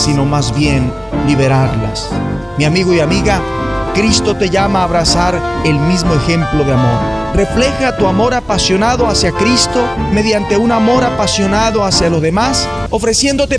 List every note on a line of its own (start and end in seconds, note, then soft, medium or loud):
0.00 0.56 A1 medium
0.00 0.57 A1 medium
0.00 0.57 A2 medium
0.00 0.56 D3 medium
0.00 0.56 F3 medium
0.00 0.56 A3 medium
0.00 0.57 A3 medium
0.00 0.56 D4 medium
0.00 0.57 D4 medium
0.00 0.56 F4 medium
0.00 0.58 F4 medium
0.00 0.59 F4 medium
0.00 0.59 A4 medium
0.00 0.57 D5 medium
0.62 0.83 D2 medium
0.62 0.83 D3 medium
0.62 0.83 F3 medium
0.62 0.83 A3 medium
0.62 0.84 A3 medium
0.62 0.84 D4 medium
0.62 0.83 F4 medium
0.62 0.84 F4 medium
0.62 1.10 A4 medium
0.68 1.16 E5 medium
1.11 1.33 D2 medium
1.11 1.34 D2 loud
1.11 1.33 D3 medium
1.11 1.33 F3 medium
1.11 1.33 A3 medium
1.11 1.33 D4 medium
1.11 1.33 E4 medium
1.16 2.09 A4 medium
1.16 1.40 F5 loud
1.41 1.52 D5 medium
1.54 1.58 E5 medium
1.62 1.83 A1 medium
1.62 1.83 A2 medium
1.62 1.83 D3 soft
1.62 1.83 F3 soft
1.62 1.83 A3 soft
1.62 1.83 D4 soft
1.62 1.83 E4 medium
1.62 1.70 F5 loud
1.78 2.02 E5 medium
2.03 2.08 D5 medium
2.10 2.32 G1 medium
2.10 2.32 G1 loud
2.10 2.32 G2 medium
2.10 2.32 D3 medium
2.10 2.32 G3 medium
2.10 2.32 A#3 medium
2.10 2.32 F4 medium
2.14 3.08 F4 medium
2.14 2.59 C5 medium
2.60 2.81 D2 medium
2.60 2.82 D2 medium
2.60 2.81 D3 medium
2.60 2.81 G3 soft
2.60 2.82 G3 medium
2.60 2.81 A#3 soft
2.60 2.82 A#3 medium
2.60 2.81 F4 medium
2.60 2.82 F4 medium
2.88 3.35 E4 medium
2.88 3.35 G4 medium
2.88 3.39 A#4 medium
3.09 3.30 C2 medium
3.09 3.31 C2 medium
3.09 3.30 C3 medium
3.09 3.30 G3 medium
3.09 3.30 A#3 medium
3.09 3.31 A#3 medium
3.09 3.30 C4 medium
3.09 3.30 E4 medium
3.09 3.31 E4 medium
3.36 4.05 E4 medium
3.36 4.05 G4 medium
3.36 3.81 C5 loud
3.58 3.79 G1 medium
3.58 3.80 G1 medium
3.58 3.79 G2 medium
3.58 3.79 C3 soft
3.58 3.79 G3 soft
3.58 3.79 A#3 soft
3.58 3.79 C4 soft
3.58 3.79 E4 medium
3.86 4.79 C4 medium
3.86 4.79 F4 medium
3.86 4.30 A4 medium
4.08 4.28 F2 loud
4.08 4.29 F2 medium
4.08 4.28 C3 medium
4.08 4.29 F3 medium
4.08 4.28 A3 medium
4.08 4.29 A3 medium
4.08 4.28 C4 medium
4.08 4.28 F4 medium
4.08 4.29 F4 medium
4.57 4.77 C2 medium
4.57 4.78 C3 medium
4.57 4.77 F3 soft
4.57 4.77 A3 medium
4.57 4.77 A3 soft
4.57 4.77 C4 medium
4.57 4.78 F4 medium
4.57 5.03 A4 medium
4.57 5.03 C5 medium
4.57 5.03 E5 medium
4.88 4.94 G1 medium
4.94 4.99 G#1 medium
4.94 5.00 G#1 medium
5.00 5.04 A1 medium
5.00 5.07 A1 medium
5.05 5.26 A#1 loud
5.05 5.27 A#1 medium
5.05 5.27 A#2 loud
5.05 5.27 D3 medium
5.05 5.27 F3 medium
5.05 5.26 A#3 medium
5.05 5.27 A#3 medium
5.05 5.26 D4 medium
5.05 5.26 F4 medium
5.05 5.27 F4 medium
5.05 6.01 F4 medium
5.05 6.01 A#4 medium
5.05 5.30 D5 medium
5.33 5.38 E5 medium
5.43 5.71 F5 medium
5.54 5.75 F1 medium
5.54 5.76 F1 medium
5.54 5.75 F2 medium
5.54 5.75 D3 soft
5.54 5.75 F3 soft
5.54 5.75 A#3 medium
5.54 5.76 A#3 soft
5.54 5.75 D4 soft
5.54 5.75 F4 medium
5.73 5.79 F5 medium
5.81 6.03 E5 loud
6.03 6.24 A#1 medium
6.03 6.24 A#1 loud
6.03 6.24 A#2 medium
6.03 6.24 D3 medium
6.03 6.24 G3 medium
6.03 6.24 A#3 medium
6.03 6.24 F4 medium
6.03 6.24 G4 medium
6.03 6.40 D5 medium
6.03 6.42 F5 medium
6.41 6.97 D5 medium
6.41 6.74 G5 loud
6.50 6.72 A#1 medium
6.50 6.72 A#2 medium
6.50 6.72 D3 medium
6.50 6.72 G3 soft
6.50 6.72 A#3 soft
6.50 6.73 A#3 medium
6.50 6.72 F4 medium
6.50 6.73 F4 medium
6.50 6.73 G4 medium
6.76 7.35 C#5 medium
6.76 7.35 E5 medium
6.76 7.22 A5 loud
6.82 6.88 F#1 medium
6.88 6.95 G1 medium
6.93 7.00 G#1 medium
6.93 7.01 G#1 medium
7.00 7.21 A1 loud
7.00 7.22 A1 loud
7.00 7.21 A2 medium
7.00 7.21 C#3 medium
7.00 7.21 E3 medium
7.00 7.21 A3 medium
7.00 7.21 C#4 medium
7.00 7.21 E4 medium
7.00 7.22 E4 medium
7.00 7.21 A4 medium
7.25 7.30 A5 loud
7.36 8.32 C#5 medium
7.36 8.32 E5 medium
7.36 7.83 G5 medium
7.49 7.70 E1 medium
7.49 7.71 E2 medium
7.49 7.70 C#3 soft
7.49 7.71 E3 soft
7.49 7.71 A3 soft
7.49 7.70 C#4 soft
7.49 7.70 E4 soft
7.49 7.71 E4 medium
7.49 7.70 A4 medium
7.98 8.20 A1 medium
7.98 8.20 A1 loud
7.98 8.19 A2 medium
7.98 8.19 C#3 medium
7.98 8.19 E3 medium
7.98 8.20 A3 medium
7.98 8.20 C#4 medium
7.98 8.19 E4 medium
7.98 8.20 E4 medium
7.98 8.20 A4 medium
8.48 8.70 E1 medium
8.48 8.70 E2 soft
8.48 8.70 C#3 soft
8.48 8.70 E3 soft
8.48 8.70 A3 soft
8.48 8.69 C#4 soft
8.48 8.95 E4 medium
8.48 8.70 E4 soft
8.48 8.70 E4 medium
8.48 8.95 A4 medium
8.48 8.70 A4 medium
8.48 8.95 C#5 medium
8.48 8.95 E5 medium
8.80 8.86 B1 soft
8.86 8.92 C2 medium
8.92 8.97 C#2 medium
8.92 8.98 C#2 medium
8.98 9.19 D2 medium
8.98 9.20 D2 medium
8.98 9.20 D3 medium
8.98 9.19 A3 medium
8.98 9.19 C4 medium
8.98 9.19 D4 medium
8.98 9.22 D4 medium
8.98 9.19 F4 medium
8.98 9.93 F4 medium
8.98 9.20 F4 medium
8.98 9.93 A4 medium
8.98 9.19 C5 medium
8.98 9.21 D5 medium
9.22 9.28 F4 medium
9.22 9.28 F5 medium
9.35 9.70 A4 medium
9.35 9.93 C5 medium
9.35 9.93 F5 medium
9.35 9.73 A5 loud
9.47 9.68 A1 medium
9.47 9.68 A2 medium
9.47 9.68 D3 soft
9.47 9.68 A3 soft
9.47 9.69 C4 soft
9.47 9.69 D4 medium
9.47 9.69 F4 medium
9.47 9.69 F4 soft
9.47 9.69 C5 medium
9.73 9.95 G4 medium
9.73 9.96 G5 loud
9.96 10.17 D2 medium
9.96 10.18 D2 loud
9.96 10.17 D3 medium
9.96 10.17 A3 medium
9.96 10.17 A#3 medium
9.96 10.18 A#3 medium
9.96 10.17 G4 medium
9.96 10.18 G4 medium
9.96 10.31 A4 medium
9.96 10.18 A4 medium
9.96 10.31 A5 medium
10.34 10.68 A#4 medium
10.34 10.91 G5 medium
10.34 10.68 A#5 medium
10.46 10.67 D2 medium
10.46 10.67 D3 medium
10.46 10.67 A3 soft
10.46 10.66 A#3 medium
10.46 10.67 A#3 soft
10.46 10.67 G4 soft
10.46 10.67 A4 medium
10.70 11.17 C5 medium
10.70 11.31 E5 medium
10.70 11.33 A5 medium
10.70 11.16 C6 loud
10.93 11.15 C2 medium
10.93 11.15 C3 medium
10.93 11.15 E3 medium
10.93 11.15 A3 medium
10.93 11.15 C4 medium
10.93 11.15 E4 medium
10.93 11.15 G4 medium
10.93 11.16 A4 medium
11.20 11.31 C5 medium
11.20 11.32 C6 loud
11.32 11.78 A4 medium
11.32 11.89 E5 medium
11.32 11.78 A5 loud
11.43 11.64 G1 medium
11.43 11.65 G1 medium
11.43 11.64 G2 medium
11.43 11.64 E3 medium
11.43 11.64 A3 soft
11.43 11.64 C4 soft
11.43 11.65 C4 medium
11.43 11.65 E4 soft
11.43 11.64 G4 medium
11.43 11.65 A4 medium
11.91 12.13 F2 medium
11.91 12.13 F2 loud
11.91 12.13 D3 medium
11.91 12.13 F3 medium
11.91 12.13 A3 medium
11.91 12.13 C4 medium
11.91 12.13 D4 medium
11.91 12.13 F4 medium
11.91 12.13 A4 medium
12.41 12.62 C2 medium
12.41 12.62 C3 medium
12.41 12.62 D3 soft
12.41 12.62 A3 soft
12.41 12.62 C4 soft
12.41 12.62 D4 medium
12.41 12.62 F4 medium
12.41 12.62 F4 soft
12.41 12.62 A4 medium
12.41 12.87 A4 medium
12.41 12.87 D5 medium
12.46 12.87 F4 medium
12.46 12.87 F5 loud
12.72 12.77 E1 medium
12.72 12.78 E2 medium
12.77 12.83 F1 medium
12.77 12.84 F2 medium
12.83 12.87 F#2 medium